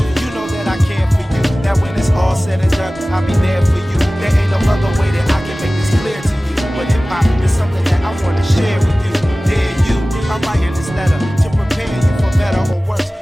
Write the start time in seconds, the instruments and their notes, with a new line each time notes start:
0.00 upright bass D2, grand piano E3 C#4 D4 F#4, muted trumpet C#5, kick, closed hi-hat, crash, shaker
0.21 closed hi-hat, shaker
0.32 grand piano E3 C#4 D4 E4, closed hi-hat, high conga, shaker
0.54 closed hi-hat, shaker
0.66 snare, closed hi-hat, shaker
0.86 closed hi-hat, shaker
0.98 upright bass C#2, muted trumpet E4, kick, closed hi-hat, low conga, shaker
1.19 closed hi-hat, shaker
1.30 upright bass B1, grand piano D#3 B3 C4 A4, muted trumpet F#4, closed hi-hat, shaker
1.51 closed hi-hat, shaker
1.61 muted trumpet F4, kick, closed hi-hat, shaker
1.66 muted trumpet F#4
1.85 closed hi-hat, high conga, shaker
1.96 upright bass B1, grand piano F#3 B3 D#4 A4, snare, closed hi-hat, shaker
2.18 kick, snare, closed hi-hat, shaker
2.30 upright bass F2, closed hi-hat, low conga, shaker
2.51 closed hi-hat, shaker
2.63 upright bass E2, grand piano E3 B3 D4 G4, muted trumpet E4, kick, closed hi-hat, shaker
2.84 closed hi-hat, shaker
2.95 grand piano E3 B3 D4 E4, closed hi-hat, high conga, shaker
3.16 closed hi-hat, shaker
3.28 upright bass F#2, grand piano F#3 G#3 D#4 G#4, muted trumpet D#4, snare, closed hi-hat, shaker
3.35 grand piano A#3
3.50 closed hi-hat, shaker
3.61 upright bass F#2, kick, closed hi-hat, low conga, shaker
3.83 closed hi-hat, shaker
3.94 upright bass F2, grand piano F3 A3 D4 G4, muted trumpet G4, kick, closed hi-hat, shaker
4.16 closed hi-hat, shaker
4.27 kick, closed hi-hat, shaker
4.48 snare, closed hi-hat, high conga, shaker
4.60 upright bass A1, grand piano C#3 A3 B3 G4, snare, closed hi-hat, shaker
4.82 closed hi-hat, shaker
4.93 upright bass D#2, muted trumpet B4, closed hi-hat, low conga, shaker
5.14 closed hi-hat, shaker
5.26 upright bass D2, grand piano D3 F#3 C#4 E4, muted trumpet C#5, kick, closed hi-hat, shaker
5.48 closed hi-hat, shaker
5.59 grand piano D3 F#3 C#4 F#4, closed hi-hat, high conga, shaker
5.81 closed hi-hat, shaker
5.92 snare, closed hi-hat, shaker
6.13 closed hi-hat, shaker
6.25 upright bass C#2, muted trumpet E4, kick, closed hi-hat, low conga, shaker
6.46 closed hi-hat, shaker
6.58 upright bass B1, grand piano C3 A3 B3 D#4, muted trumpet F#4, closed hi-hat, shaker
6.78 closed hi-hat, shaker
6.91 muted trumpet F#4, kick, closed hi-hat, shaker
7.12 closed hi-hat, high conga, shaker
7.24 upright bass B1, grand piano D#3 A3 B3 F#4, snare, closed hi-hat, shaker
7.45 kick, snare, closed hi-hat, shaker
7.57 upright bass F2, closed hi-hat, low conga, shaker
7.78 closed hi-hat, shaker
7.89 upright bass E2, grand piano E3 B3 D4 G4, muted trumpet E4, kick, closed hi-hat, shaker
8.11 closed hi-hat, shaker
8.23 grand piano E3 B3 D4 G4, closed hi-hat, high conga, shaker
8.45 closed hi-hat, shaker
8.53 upright bass F#2, grand piano F#3, muted trumpet F4, shaker
8.57 grand piano A#3 D#4 G4, muted trumpet D#4, snare, closed hi-hat
8.66 grand piano G#4
8.77 closed hi-hat, shaker
8.90 upright bass F#2, kick, closed hi-hat, low conga, shaker
9.11 closed hi-hat, shaker
9.22 upright bass F2, grand piano F3 G#3 D4 G4, muted trumpet G4, kick, closed hi-hat, shaker
9.29 grand piano A3
9.43 closed hi-hat, shaker
9.56 upright bass B1, kick, closed hi-hat, shaker
9.76 snare, closed hi-hat, high conga, shaker
9.87 upright bass A1, grand piano C#3 A3 B3 G4, snare, closed hi-hat, shaker
10.10 shaker
10.22 upright bass D#2, muted trumpet B4, closed hi-hat, low conga, shaker
10.42 closed hi-hat, shaker
10.53 upright bass D2, grand piano D3 F#3 C#4 E4, muted trumpet C#5, kick, closed hi-hat, shaker
10.76 closed hi-hat, shaker
10.86 grand piano D3 F#3 C#4 F#4, closed hi-hat, high conga, shaker
11.08 closed hi-hat, shaker
11.20 snare, closed hi-hat, shaker
11.42 closed hi-hat, shaker
11.53 upright bass C#2, muted trumpet E4, kick, closed hi-hat, low conga, shaker
11.75 closed hi-hat, shaker
11.84 upright bass B1, grand piano C3 A3 B3 D#4, closed hi-hat, shaker
11.89 muted trumpet F#4
12.08 closed hi-hat, shaker
12.19 muted trumpet F#4, kick, closed hi-hat, shaker
12.40 closed hi-hat, high conga, shaker
12.51 upright bass B1, grand piano D#3 A3 B3 F#4, snare, closed hi-hat, shaker